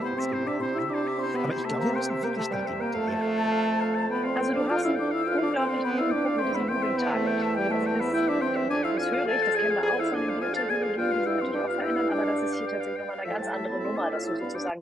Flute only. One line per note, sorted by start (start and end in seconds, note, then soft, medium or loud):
0.02 0.08 B5 medium
0.17 0.24 C6 medium
0.46 0.52 D6 medium
0.60 0.66 C6 loud
0.74 0.91 E6 medium
0.90 1.21 D6 medium
1.19 1.37 C6 medium
1.35 1.66 B5 medium
1.65 1.79 A5 medium
1.80 1.93 A#5 medium
1.95 2.01 C6 medium
2.24 2.30 A#5 medium
2.38 2.51 A5 medium
2.52 2.80 G5 medium
2.80 2.97 A#5 medium
2.96 4.10 A5 loud
4.11 4.25 B5 medium
4.26 4.54 C6 medium
4.55 4.71 D6 medium
4.70 4.84 F6 medium
4.84 4.90 E6 medium
4.99 5.12 D6 medium
5.13 5.29 E6 medium
5.28 5.42 F6 loud
5.43 5.56 D6 medium
5.57 5.84 C6 medium
5.84 5.90 B5 loud
5.98 6.13 E6 medium
6.11 6.41 D6 medium
6.39 6.53 C6 loud
6.54 6.60 B5 medium
6.68 6.99 C6 medium
6.97 7.12 B5 medium
7.13 7.56 A5 medium
7.55 7.72 G5 loud
7.70 7.99 A5 medium
7.99 8.13 B5 medium
8.14 8.27 E6 loud
8.28 8.40 D6 medium
8.41 8.47 C6 medium
8.70 8.76 D6 loud
8.84 8.90 E6 medium
8.99 9.27 F6 medium
9.28 9.58 A6 loud
9.57 9.84 G#6 medium
9.85 9.98 G#6 loud
9.99 10.12 E6 medium
10.14 10.44 D6 medium
10.42 10.55 F6 medium
10.56 10.62 A6 medium
10.70 10.76 G#6 medium
10.97 11.28 F6 medium
11.26 11.43 E6 medium
11.42 11.57 C6 medium
11.55 11.69 D6 medium
11.69 11.83 F6 medium
11.84 12.11 E6 medium
12.13 12.68 D6 medium
13.27 13.33 F5 medium
13.42 13.48 G5 medium
13.55 13.68 A5 medium
13.70 13.86 B5 medium
13.84 13.99 C6 medium
13.97 14.11 D6 medium
14.12 14.18 F6 medium
14.27 14.33 E6 medium
14.40 14.57 B5 medium
14.55 14.70 D6 medium